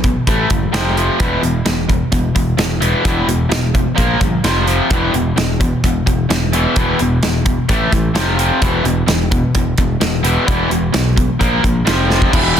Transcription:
Already playing: picked electric bass B1
0.04 overdriven electric guitar E2 B2, kick, closed hi-hat
0.27 picked electric bass A1, overdriven electric guitar A2 E3 A3, kick, closed hi-hat
0.50 picked electric bass F#1, overdriven electric guitar A2 E3, kick, closed hi-hat
0.72 picked electric bass F1, overdriven electric guitar F2 C3 F3, snare, closed hi-hat
0.96 overdriven electric guitar F2 C3 F3, closed hi-hat
1.19 picked electric bass E1, overdriven electric guitar E2 B2 E3, kick, closed hi-hat
1.42 picked electric bass E1, overdriven electric guitar E2 B2, closed hi-hat
1.66 picked electric bass E1, overdriven electric guitar E2 B2, snare, closed hi-hat
1.89 overdriven electric guitar E2 B2, kick, closed hi-hat
2.12 picked electric bass E1, overdriven electric guitar E2 B2, kick, closed hi-hat
2.35 picked electric bass E1, overdriven electric guitar E2 B2, kick, closed hi-hat
2.57 picked electric bass E1, overdriven electric guitar E2 B2, snare, closed hi-hat
2.80 overdriven electric guitar E2 B2 E3, closed hi-hat
3.03 picked electric bass E1, overdriven electric guitar E2 B2 E3, kick, closed hi-hat
3.27 picked electric bass E1, overdriven electric guitar E2 B2, closed hi-hat
3.49 picked electric bass E1, overdriven electric guitar E2 B2, snare, closed hi-hat
3.75 overdriven electric guitar E2 B2, kick, closed hi-hat
3.96 picked electric bass A#1, overdriven electric guitar A#2 F3 A#3, kick, closed hi-hat
4.21 picked electric bass G1, overdriven electric guitar A#2 F3, kick, closed hi-hat
4.44 picked electric bass F1, overdriven electric guitar F2 C3 F3, snare, closed hi-hat
4.66 overdriven electric guitar F2 C3 F3, closed hi-hat
4.90 picked electric bass E1, overdriven electric guitar E2 B2 E3, kick, closed hi-hat
5.14 picked electric bass E1, overdriven electric guitar E2 B2, closed hi-hat
5.36 picked electric bass E1, overdriven electric guitar E2 B2, snare, closed hi-hat
5.60 overdriven electric guitar E2 B2, kick, closed hi-hat
5.84 picked electric bass E1, overdriven electric guitar E2 B2, kick, closed hi-hat
6.06 picked electric bass E1, overdriven electric guitar E2 B2, kick, closed hi-hat
6.29 picked electric bass E1, overdriven electric guitar E2 B2, snare, closed hi-hat
6.53 overdriven electric guitar E2 B2 E3, closed hi-hat
6.76 picked electric bass E1, overdriven electric guitar E2 B2 E3, kick, closed hi-hat
6.99 picked electric bass E1, overdriven electric guitar E2 B2, closed hi-hat
7.22 picked electric bass E1, overdriven electric guitar E2 B2, snare, closed hi-hat
7.45 overdriven electric guitar E2 B2, kick, closed hi-hat
7.68 picked electric bass A1, overdriven electric guitar A2 E3 A3, kick, closed hi-hat
7.91 picked electric bass A1, overdriven electric guitar A2 E3, kick, closed hi-hat
8.14 picked electric bass F1, overdriven electric guitar F2 C3 F3, snare, closed hi-hat
8.38 overdriven electric guitar F2 C3 F3, closed hi-hat
8.61 picked electric bass E1, overdriven electric guitar E2 B2 E3, kick, closed hi-hat
8.84 picked electric bass E1, overdriven electric guitar E2 B2, closed hi-hat
9.07 picked electric bass E1, overdriven electric guitar E2 B2, snare, closed hi-hat
9.31 overdriven electric guitar E2 B2, kick, closed hi-hat
9.55 picked electric bass E1, overdriven electric guitar E2 B2, kick, closed hi-hat
9.78 picked electric bass E1, overdriven electric guitar E2 B2, kick, closed hi-hat
10.00 picked electric bass E1, overdriven electric guitar E2 B2, snare, closed hi-hat
10.23 overdriven electric guitar E2 B2 E3, closed hi-hat
10.46 picked electric bass E1, overdriven electric guitar E2 B2 E3, kick, closed hi-hat
10.70 picked electric bass E1, overdriven electric guitar E2 B2, closed hi-hat
10.93 picked electric bass B1, overdriven electric guitar E2 B2, snare, closed hi-hat
11.16 overdriven electric guitar E2 B2, kick, closed hi-hat
11.39 picked electric bass A#1, overdriven electric guitar A#2 F3 A#3, kick, closed hi-hat
11.63 picked electric bass A#1, overdriven electric guitar A#2 F3, kick, closed hi-hat
11.85 picked electric bass F1, overdriven electric guitar F2 C3 F3, snare, closed hi-hat
12.08 overdriven electric guitar F2 C3 F3, snare
12.22 kick
12.31 picked electric bass E1, overdriven electric guitar E2 B2 E3, kick, crash
12.56 picked electric bass E1

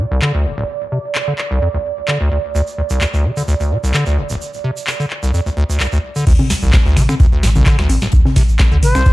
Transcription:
Already playing: analog synth pad D5
0.11 acid bass C2
0.22 acid bass D3, clap
0.34 acid bass D2
0.46 acid bass D1
0.58 acid bass D1
0.92 acid bass C3
1.15 clap
1.28 acid bass D3
1.38 clap
1.51 acid bass C2
1.62 acid bass F2
1.74 acid bass D2
2.08 acid bass D3, clap
2.21 acid bass D2
2.55 acid bass D2, shaker
2.67 shaker
2.78 acid bass D2
2.90 acid bass C2, shaker
3.01 acid bass D2, clap, shaker
3.14 acid bass D2, shaker
3.25 acid bass D3
3.37 acid bass D3, shaker
3.48 acid bass D2, shaker
3.60 acid bass D2, shaker
3.71 acid bass C3
3.84 acid bass C2, shaker
3.94 acid bass D3, clap, shaker
4.06 acid bass D2, shaker
4.18 acid bass D1
4.30 acid bass D1, shaker
4.41 shaker
4.53 shaker
4.64 acid bass C3
4.77 shaker
4.87 clap, shaker
5.00 acid bass D3, shaker
5.10 clap
5.23 acid bass C2, shaker
5.34 acid bass F2, shaker
5.46 acid bass D2, shaker
5.57 acid bass D2
5.69 acid bass D2, shaker
5.80 acid bass C2, clap, shaker
5.92 acid bass D2, shaker
6.16 acid bass D3, shaker
6.27 acid bass D2, sub bass D2, kick, closed hi-hat, crash, shaker
6.39 closed hi-hat, mid tom, high conga
6.50 acid bass D2, snare, closed hi-hat, open hi-hat, shaker
6.62 sub bass A1, acid bass C2, shaker
6.73 acid bass D2, kick, snare, clap, closed hi-hat, high conga, shaker
6.86 sub bass D2, acid bass D2
6.97 sub bass A1, acid bass D3, finger snap, snare, closed hi-hat, open hi-hat, mid tom, shaker
7.09 acid bass D3, finger snap, high conga, shaker
7.20 acid bass D2, kick, closed hi-hat, shaker
7.32 acid bass D2
7.43 sub bass A1, acid bass C3, snare, closed hi-hat, open hi-hat, shaker
7.55 acid bass C2, mid tom, high conga, shaker
7.66 acid bass D3, kick, snare, clap, closed hi-hat, shaker
7.78 acid bass D2, finger snap, snare
7.89 acid bass D1, closed hi-hat, open hi-hat, high conga, shaker
8.01 acid bass D1, snare, shaker
8.12 sub bass D2, kick, closed hi-hat, shaker
8.25 snare, mid tom, high conga
8.36 acid bass C3, kick, snare, closed hi-hat, open hi-hat, shaker
8.49 sub bass A1, shaker
8.59 kick, snare, clap, closed hi-hat, high conga, shaker
8.72 sub bass D2, acid bass D3
8.83 sub bass A1, flute C5, closed hi-hat, open hi-hat, mid tom, shaker
8.95 acid bass C2, finger snap, snare, high conga, shaker
9.06 acid bass F2, kick, closed hi-hat, shaker

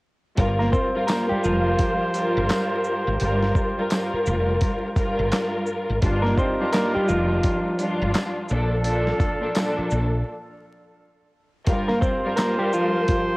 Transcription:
0.36 fretless electric bass G1, string section G2 G3 F4 A#4, horn section F4 G4 C5, kick, closed hi-hat
0.59 clean electric guitar A#3 A#4, snare
0.72 clean electric guitar C4 C5, kick, shaker
0.93 string section G2 G3 F4 A#4
1.07 string section G2 G3 F4 A#4, clean electric guitar A#3 A#4, snare, clap, closed hi-hat, tambourine
1.29 clean electric guitar G3 G4, muted fretless electric bass stroke
1.44 fretless electric bass F1, clean electric guitar F3 F4, shaker
1.79 kick, closed hi-hat
2.13 string section G2 G3 F4 A#4, closed hi-hat, shaker
2.37 fretless electric bass G1
2.49 snare, clap, closed hi-hat, tambourine
2.84 shaker
3.07 fretless electric bass G#1
3.20 fretless electric bass G1, string section G2 G3 F4 A#4, closed hi-hat
3.43 snare
3.55 kick, shaker
3.76 string section G2 G3 F4 A#4
3.90 string section G2 G3 F4 A#4, snare, clap, closed hi-hat, tambourine
4.13 muted fretless electric bass stroke
4.26 fretless electric bass F1, shaker
4.61 kick, closed hi-hat
4.96 string section G2 G3 F4 A#4, kick, closed hi-hat, shaker
5.19 fretless electric bass G1
5.32 snare, clap, closed hi-hat, tambourine
5.66 shaker
5.90 fretless electric bass G#1
6.00 fretless electric bass G1, string section G2 G3 D4 F4, horn section D#4 G4 A#4, kick, closed hi-hat
6.22 clean electric guitar A#3 A#4, snare
6.38 clean electric guitar C4 C5, kick, shaker
6.58 string section G2 G3 D4 F4
6.72 string section G2 G3 D4 F4, clean electric guitar A#3 A#4, snare, clap, closed hi-hat, tambourine
6.95 clean electric guitar G3 G4, muted fretless electric bass stroke
7.08 fretless electric bass F1, clean electric guitar F3 F4, shaker
7.43 kick, closed hi-hat
7.77 string section G2 G3 D4 F4, closed hi-hat, shaker
8.02 fretless electric bass G1
8.14 snare, clap, closed hi-hat, tambourine
8.48 fretless electric bass A#1, string section A#2 F3 D4 A4, horn section D4 F4 A4, shaker
8.84 string section A#2 F3 D4 A4, closed hi-hat
9.07 snare
9.20 kick, closed hi-hat, shaker
9.40 string section A#2 F3 D4 A4
9.54 string section A#2 F3 D4 A4, snare, clap, closed hi-hat, tambourine
9.78 muted fretless electric bass stroke
9.90 fretless electric bass A#1, shaker
11.66 string section G2 G3 F4 A#4, horn section F4 G4 C5, kick, closed hi-hat
11.88 clean electric guitar A#3 A#4, snare
12.01 clean electric guitar C4 C5, kick, shaker
12.23 string section G2 G3 F4 A#4
12.36 string section G2 G3 F4 A#4, clean electric guitar A#3 A#4, snare, clap, closed hi-hat, tambourine
12.59 clean electric guitar G3 G4
12.73 clean electric guitar F3 F4, shaker
13.08 kick, closed hi-hat

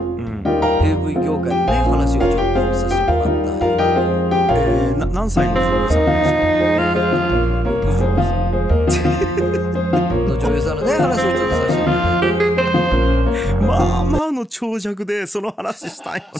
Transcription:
Already playing: upright bass F1
0.27 upright bass D#2
0.45 grand piano G3 D#4 F4 G4 A#4 D#5 G5
0.62 grand piano A#4 F5 G5 A#5
0.80 upright bass F2
1.15 grand piano G#3 C4 F4
1.50 grand piano G4 G5
1.67 upright bass A#1, grand piano G#4 C5 F5 G#5
1.85 grand piano A#3 C#4 F4
2.20 upright bass F1, grand piano F4 A#4 C#5 F5
2.38 grand piano G4 G5
2.55 grand piano G#3 C4 F4 G#4 C5 F5
2.91 grand piano G4 G5
3.08 upright bass D#2, grand piano F4 A#4 F5
3.25 grand piano G3 D#4 F4
3.61 upright bass F2, grand piano F4 A#4 F5
3.78 grand piano G4 A#4 D#5 G5
3.95 grand piano G#3 C4 F4 G#4 C5 F5
4.31 grand piano G4 G5
4.48 upright bass A#1, grand piano F4 A#4 C#5 F5
4.66 grand piano A#3 C#4 F4
5.01 upright bass F1
5.37 grand piano F3 F4 F5
5.56 tenor saxophone C4
5.72 grand piano G#3 G#4 C5
5.89 upright bass D#2, grand piano A#3 A#4 D#5, tenor saxophone D#4
6.07 grand piano F3 F4 F5
6.25 grand piano F3 F4 F5
6.42 upright bass F2
6.60 grand piano G#3 G#4 C5
6.78 tenor saxophone F4
6.95 grand piano G#3 G#4 C5, tenor saxophone F4
7.12 grand piano F3 F4 F5
7.29 upright bass A#1, grand piano A#3 A#4 C#5
7.65 upright bass G1, grand piano A#3 A#4 C#5
7.82 upright bass F1
8.00 grand piano G#3 G#4 C5
8.17 grand piano F3 F4 F5
8.53 grand piano G#3 G#4 C5
8.69 upright bass D#2, grand piano A#3 A#4 D#5
8.87 grand piano F3 F4 F5
9.05 grand piano F3 F4 F5
9.22 upright bass F2
9.40 grand piano G#3 G#4 C5
9.75 grand piano G#3 G#4 C5
9.93 grand piano F3 F4 F5
10.10 upright bass A#1, grand piano A#3 A#4 C#5
10.45 grand piano A#3 A#4 C#5
10.63 upright bass F1
10.81 grand piano G#3 G#4 C5
10.99 grand piano F3 F4 F5
11.17 tenor saxophone C4
11.34 grand piano G#3 G#4 C5
11.51 upright bass D#2, grand piano A#3 A#4 D#5
11.69 grand piano F3 F4 F5, tenor saxophone D#4
11.86 grand piano F3 F4 F5, tenor saxophone F4
12.03 upright bass F2
12.22 grand piano G#3 G#4 C5, tenor saxophone G4
12.40 tenor saxophone G#4
12.57 grand piano G#3 G#4 C5, tenor saxophone C5
12.74 grand piano F3 F4 F5
12.91 upright bass A#1, grand piano A#3 C#4 A#4
13.26 upright bass G1, grand piano A#3 A#4 C#5
13.44 upright bass F1
13.62 grand piano G#3 G#4 C5
13.79 grand piano F3 F4 F5
14.14 grand piano G#3 G#4 C5

